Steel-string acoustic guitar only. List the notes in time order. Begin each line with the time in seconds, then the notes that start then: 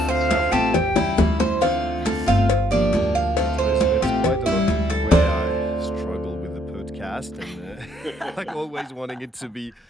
Already playing: D3 A3 C4 F4
0.30 D3 A3 C4 F4
0.52 A3 C4 F4
0.74 muted steel-string acoustic guitar stroke
0.96 G3 C#4 E4
1.17 E3 G3 C#4 E4
1.61 D3 A3 C4 F4
2.05 D3 A3 C4 F4
2.26 A3 C4 F4
2.49 muted steel-string acoustic guitar stroke
2.71 F3 A#3 D4 G4
2.92 F3 A#3 D4 G4
3.37 D3 A3 C4 F4
3.80 D3 A3 C4 F4
4.02 A3 C4 F4
4.25 muted steel-string acoustic guitar stroke
4.46 G3 C#4 E4
4.68 E3 G3 C#4 E4
5.12 D3 A3 C4 F4